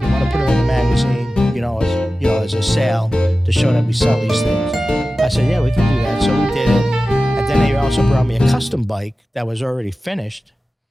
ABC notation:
X:1
M:4/4
L:1/8
Q:"Swing" 1/4=136
K:Cdor
V:1 name="Steel-string acoustic guitar"
z8 | z8 | z2 c d2 f2 e | d3 z4 z |
z8 |]
V:2 name="Violin"
F G B4 z2 | z8 | z8 | z2 F G2 B2 A |
G4 z4 |]
V:3 name="Steel-string acoustic guitar"
[C,G,B,EG] z [C,G,B,EG] [B,EG] [C,G,B,EG] z [C,G,B,EG] z | [F,CEA] z [F,CEA] [CEA] [F,CEA] z [F,CEA] z | [D,F,B,DA] z [D,F,B,DA] [B,DA] [D,F,B,DA] z [D,F,B,DA] z | [E,G,B,DG] z [E,G,B,DG] [B,DG] [E,G,B,DG] z [E,G,B,DG] z |
[C,G,B,EG] z [C,G,B,EG] [B,EG] [C,G,B,EG] z [C,G,B,EG] z |]
V:4 name="Upright bass" clef=bass
C,,2 B,,,2 D,,2 E,,2 | F,,2 G,,2 A,,2 F,,2 | B,,2 A,,2 D,,2 C,,2 | B,,,2 A,,, z G,,, z B,,,2 |
C,,2 A,,,2 B,,,2 E,,2 |]